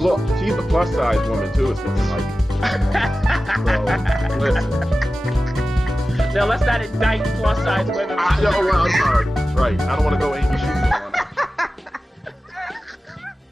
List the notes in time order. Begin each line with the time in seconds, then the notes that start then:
0.07 G4, closed hi-hat
0.17 A2 C#4 E4 A4, closed hi-hat
0.27 C#4 E4 A4, kick, closed hi-hat
0.48 A1 C#4 E4 F#4 B4, cross-stick, closed hi-hat, high conga, low conga
0.59 closed hi-hat, high conga
0.70 A4, kick, closed hi-hat
0.80 A1 C#4 E4 A4, cross-stick
0.91 B1 C#4 E4 A4 B4, closed hi-hat
1.02 closed hi-hat, high conga
1.12 A1 C#4 E4 A4, kick, closed hi-hat
1.16 C#5
1.23 cross-stick
1.33 G1 C#4 E4 A4 D5, closed hi-hat, low conga
1.45 closed hi-hat
1.55 G1, kick, closed hi-hat
1.65 D4 G4 B4, cross-stick
1.76 F#4, closed hi-hat
1.85 G2 D4 A4 B4, closed hi-hat
1.96 D4 G4 B4, kick, closed hi-hat
2.17 G1 D4 G4 B4, cross-stick, closed hi-hat, high conga, low conga
2.29 closed hi-hat, high conga
2.39 kick, closed hi-hat
2.49 G1 D4 G4 B4, cross-stick
2.59 D4 G4 B4 F#5, closed hi-hat
2.71 G2, closed hi-hat, high conga, low conga
2.81 D4 G4 B4, kick, closed hi-hat
2.92 cross-stick
3.03 G1 D4 G4 B4 G5, closed hi-hat, low conga
3.13 closed hi-hat
3.23 A1 A5, kick, closed hi-hat
3.34 C#4 E4 A4, cross-stick
3.45 closed hi-hat
3.56 A2 C#4 E4 A4, closed hi-hat
3.66 C#4 E4 A4, kick, closed hi-hat
3.87 A1 C#4 E4 A4 F#5, cross-stick, closed hi-hat, high conga, low conga
3.98 closed hi-hat, high conga
4.08 E5, kick, closed hi-hat
4.18 A1 C#4 E4 A4, cross-stick
4.29 C#4 E4 A4 C#5, closed hi-hat
4.39 A2, closed hi-hat, high conga, low conga
4.50 C#4 E4 A4 B4, kick, closed hi-hat
4.61 cross-stick
4.71 E2 C#4 E4 A4 C#5, closed hi-hat, low conga
4.82 closed hi-hat
4.92 B1 D5, kick, closed hi-hat
5.03 D4 F#4 B4, cross-stick
5.13 D4, closed hi-hat
5.24 B2 D4 F#4 B4, closed hi-hat
5.34 D4 E4 F#4 B4, kick, closed hi-hat
5.55 B1 D4 F#4 B4, cross-stick, closed hi-hat, high conga, low conga
5.66 closed hi-hat, high conga
5.77 kick, closed hi-hat
5.88 B1 D4 F#4 B4, cross-stick
5.97 D4 F#4 B4, closed hi-hat
6.09 B2, closed hi-hat, high conga, low conga
6.19 D4 F#4 B4 E5, kick, closed hi-hat
6.30 cross-stick
6.39 G#1 D4 F#4 B4 F#5, closed hi-hat
6.51 closed hi-hat
6.61 A1 D5, kick, closed hi-hat
6.72 D4 E4 A4, cross-stick
6.82 closed hi-hat
6.93 A2 D4 E4 F#4, closed hi-hat
7.01 D4 E4 E5, kick, closed hi-hat
7.05 A4
7.20 A1 D5
7.25 D4 E4 A4, cross-stick, closed hi-hat, high conga, low conga
7.34 closed hi-hat, high conga
7.44 A1 C#5, kick, closed hi-hat
7.56 A1 C#4 E4 A4, cross-stick
7.67 C#4 E4 F#4 B4, closed hi-hat
7.77 A2, closed hi-hat, high conga
7.88 C#4 E4 A4 E5
8.09 C#4 E4 A4 F#5
8.30 D2, kick, crash
8.41 D4 F#4 A4, high conga
8.51 B5, cross-stick, closed hi-hat
8.62 closed hi-hat
8.72 A1 D4 F#4 A4, kick, closed hi-hat
8.84 high conga
8.93 D4 F#4 A4 A5, closed hi-hat, low conga
9.04 A1, closed hi-hat, high conga
9.15 kick, closed hi-hat
9.25 D4 F#4 A4
9.36 D2 D4 F#4 A4 F#5, cross-stick, closed hi-hat
9.47 closed hi-hat
9.57 D4 F#4 B4, kick, closed hi-hat, high conga
9.68 F2, high conga
9.79 D4 F#4 A4 F#5, cross-stick, closed hi-hat, low conga
9.85 F#5
9.89 F#5, closed hi-hat
9.99 F#2 F#5, kick, closed hi-hat
10.07 C#4 F#4 A4 F#5, high conga
10.15 F#5
10.21 F#5, cross-stick, closed hi-hat
10.30 F#5, closed hi-hat
10.35 F#5
10.41 C#2 C#4 F#4 A4 F#5, kick, closed hi-hat
10.50 F#5, high conga
10.60 C#4 F#4 B4 F#5, closed hi-hat, low conga
10.68 F#5
10.73 C#2 F#5, closed hi-hat, high conga
10.83 F#5, kick, closed hi-hat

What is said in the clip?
Look, she's a plus size woman too. It's looking like. So listen, Now let's not indict plus size women. Ah, I, oh, well, I'm sorry. Right, I don't want to go Amy Schumer on her.